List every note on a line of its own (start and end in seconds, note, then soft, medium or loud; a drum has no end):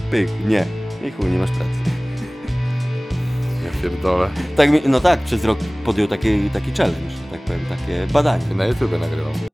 0.00 0.93 A1 medium
0.00 1.19 A2 medium
0.00 1.20 E3 medium
0.00 0.14 A3 soft
0.00 1.21 A3 medium
0.00 0.14 C#4 soft
0.00 1.20 C#4 medium
0.00 0.13 E4 medium
0.00 1.21 E4 medium
0.00 0.12 A4 medium
0.00 1.24 A4 medium
0.13 0.26 A3 soft
0.13 0.27 C#4 soft
0.13 0.28 E4 medium
0.13 0.29 A4 medium
0.27 0.44 A3 medium
0.27 0.44 C#4 medium
0.27 0.45 E4 medium
0.27 0.44 A4 medium
0.27 closed hi-hat medium
0.45 0.59 A3 soft
0.45 0.59 C#4 soft
0.45 0.60 E4 medium
0.45 0.60 A4 soft
0.59 0.91 A2 medium
0.59 0.92 E3 medium
0.59 0.89 A3 medium
0.59 0.90 C#4 medium
0.59 0.91 E4 medium
0.59 0.92 A4 medium
0.59 snare loud
0.59 closed hi-hat medium
0.90 1.22 A3 medium
0.90 1.23 C#4 medium
0.90 1.23 E4 medium
0.90 1.24 A4 medium
0.90 closed hi-hat soft
1.21 2.19 B1 medium
1.21 1.70 B2 medium
1.21 1.70 G3 medium
1.21 1.70 A3 medium
1.21 2.46 B3 medium
1.21 2.48 D4 medium
1.21 1.70 D4 medium
1.21 2.46 G4 medium
1.21 1.69 G4 medium
1.21 2.47 B4 medium
1.21 1.68 B4 medium
1.21 kick loud
1.21 closed hi-hat medium
1.54 closed hi-hat medium
1.69 1.85 A3 soft
1.69 1.85 D4 soft
1.69 1.86 G4 soft
1.69 1.85 B4 medium
1.85 2.01 B2 medium
1.85 2.01 G3 medium
1.85 2.01 A3 medium
1.85 2.02 D4 medium
1.85 2.02 G4 medium
1.85 2.01 B4 medium
1.85 snare loud
1.85 closed hi-hat medium
2.02 2.17 A3 soft
2.02 2.18 D4 medium
2.02 2.18 G4 medium
2.02 2.17 B4 medium
2.17 2.33 A3 medium
2.17 2.33 D4 medium
2.17 2.34 G4 medium
2.17 closed hi-hat medium
2.21 2.33 B4 medium
2.34 2.65 A3 soft
2.34 2.65 D4 medium
2.34 2.64 G4 medium
2.34 2.63 B4 medium
2.47 2.96 B2 medium
2.47 3.71 B3 medium
2.47 3.71 D4 medium
2.47 3.72 G4 medium
2.47 3.72 B4 medium
2.47 kick medium
2.47 closed hi-hat medium
2.65 2.78 A3 soft
2.65 2.80 D4 soft
2.65 2.80 G4 medium
2.65 2.80 B4 medium
2.80 2.95 A3 medium
2.80 2.96 D4 medium
2.80 2.94 G4 medium
2.80 2.94 B4 medium
2.80 closed hi-hat medium
2.95 3.12 A3 soft
2.95 3.11 D4 soft
2.95 3.10 G4 medium
2.95 3.10 B4 medium
3.10 3.59 B1 medium
3.10 3.42 B2 medium
3.10 3.42 G3 medium
3.10 3.41 A3 medium
3.10 3.42 D4 medium
3.10 3.43 G4 medium
3.10 3.43 B4 medium
3.10 kick medium
3.10 snare loud
3.10 closed hi-hat medium
3.42 3.58 A3 medium
3.42 3.58 D4 medium
3.42 3.58 G4 medium
3.42 3.57 B4 medium
3.42 closed hi-hat medium
3.58 3.72 A3 soft
3.58 3.74 D4 soft
3.58 3.74 G4 soft
3.58 3.73 B4 medium
3.73 4.70 D2 loud
3.73 4.95 D3 medium
3.73 4.20 D3 medium
3.73 4.96 F#3 medium
3.73 4.20 A3 medium
3.73 4.96 A3 medium
3.73 4.20 C4 medium
3.73 4.97 D4 medium
3.73 4.21 F#4 medium
3.73 4.97 F#4 loud
3.73 4.99 C5 loud
3.73 4.18 C5 medium
3.73 kick loud
3.73 closed hi-hat medium
4.05 closed hi-hat medium
4.20 4.35 C4 soft
4.20 4.35 F#4 soft
4.20 4.35 C5 medium
4.35 4.51 D3 medium
4.35 4.51 A3 medium
4.35 4.51 C4 medium
4.35 4.50 F#4 medium
4.35 4.49 C5 loud
4.35 snare loud
4.35 closed hi-hat medium
4.50 4.66 C4 soft
4.50 4.67 F#4 soft
4.50 4.66 C5 medium
4.66 4.82 A3 medium
4.66 4.83 C4 medium
4.66 4.81 F#4 medium
4.66 4.80 C5 medium
4.66 closed hi-hat medium
4.81 5.13 C4 soft
4.81 5.11 F#4 soft
4.81 5.11 C5 medium
4.96 5.94 D2 medium
4.96 6.20 D3 medium
4.96 6.21 F#3 medium
4.96 6.21 A3 medium
4.96 6.21 D4 medium
4.96 6.21 F#4 medium
4.96 6.22 C5 medium
4.96 kick medium
4.96 closed hi-hat medium
5.12 5.28 C4 soft
5.12 5.28 F#4 soft
5.12 5.28 C5 medium
5.27 5.44 A3 medium
5.27 5.44 C4 medium
5.27 5.43 F#4 medium
5.27 5.41 C5 medium
5.27 closed hi-hat medium
5.42 5.61 C4 soft
5.42 5.60 F#4 soft
5.42 5.59 C5 medium
5.60 5.92 D3 medium
5.60 5.90 A3 medium
5.60 5.90 C4 medium
5.60 5.92 F#4 medium
5.60 5.93 C5 medium
5.60 snare loud
5.60 closed hi-hat medium
5.91 6.22 A3 medium
5.91 6.22 C4 medium
5.91 6.22 F#4 medium
5.91 6.24 C5 medium
5.91 closed hi-hat medium
6.21 7.19 C2 medium
6.21 7.45 C3 medium
6.21 6.69 C3 medium
6.21 6.69 E3 medium
6.21 7.45 G3 medium
6.21 6.69 G3 medium
6.21 7.46 C4 medium
6.21 6.70 C4 medium
6.21 6.70 E4 medium
6.21 7.46 E4 medium
6.21 7.46 G4 medium
6.21 7.47 C5 medium
6.21 kick loud
6.21 closed hi-hat medium
6.54 closed hi-hat soft
6.69 6.86 G3 soft
6.69 6.86 C4 soft
6.69 6.86 E4 soft
6.69 6.85 B4 medium
6.85 7.01 C3 medium
6.85 7.02 E3 medium
6.85 7.02 G3 medium
6.85 7.02 C4 medium
6.85 7.01 E4 medium
6.85 7.01 B4 medium
6.85 snare loud
6.85 closed hi-hat medium
7.02 7.16 G3 soft
7.02 7.17 C4 soft
7.02 7.17 E4 medium
7.02 7.17 B4 medium
7.16 7.33 G3 medium
7.16 7.33 C4 medium
7.16 7.32 E4 medium
7.16 7.32 B4 medium
7.16 closed hi-hat medium
7.33 7.65 G3 soft
7.33 7.65 C4 soft
7.33 7.64 E4 medium
7.33 7.63 B4 medium
7.47 8.70 C3 medium
7.47 7.72 C3 medium
7.47 8.70 G3 medium
7.47 8.71 C4 medium
7.47 8.71 E4 medium
7.47 8.72 G4 medium
7.47 8.72 C5 medium
7.47 kick medium
7.47 closed hi-hat medium
7.64 7.78 G3 soft
7.64 7.78 C4 soft
7.64 7.79 E4 medium
7.64 7.79 B4 medium
7.78 8.07 C2 medium
7.78 7.95 G3 medium
7.78 7.95 C4 medium
7.78 7.95 E4 medium
7.78 7.94 B4 medium
7.78 closed hi-hat medium
7.95 8.11 G3 soft
7.95 8.11 C4 soft
7.95 8.11 E4 soft
7.95 8.11 B4 medium
8.09 8.38 B1 medium
8.09 8.42 E3 medium
8.09 8.41 G3 medium
8.09 8.42 C4 medium
8.09 8.43 E4 medium
8.09 kick medium
8.09 snare medium
8.09 closed hi-hat medium
8.40 8.70 A1 medium
8.40 8.58 G3 medium
8.40 8.58 C4 medium
8.40 8.58 E4 medium
8.40 closed hi-hat medium
8.44 8.57 B4 medium
8.58 8.74 G3 soft
8.58 8.74 C4 soft
8.58 8.74 E4 soft
8.58 8.73 B4 soft
8.71 9.48 A1 medium
8.71 9.48 A2 medium
8.71 9.20 A2 medium
8.71 9.20 E3 medium
8.71 9.48 A3 medium
8.71 9.20 A3 medium
8.71 9.48 C#4 medium
8.71 9.20 C#4 medium
8.71 9.48 E4 medium
8.71 9.48 A4 loud
8.71 kick loud
8.71 crash medium
8.71 shaker medium
8.75 9.20 E4 medium
8.75 9.18 C#5 medium
9.03 closed hi-hat medium
9.03 shaker medium
9.20 9.34 A3 soft
9.20 9.34 C#4 soft
9.20 9.35 E4 soft
9.20 9.34 C#5 soft
9.34 9.48 A2 medium
9.34 9.48 E3 medium
9.34 9.48 A3 medium
9.34 9.48 C#4 medium
9.34 9.48 E4 medium
9.34 9.48 C#5 medium
9.34 snare loud
9.34 closed hi-hat medium
9.34 shaker medium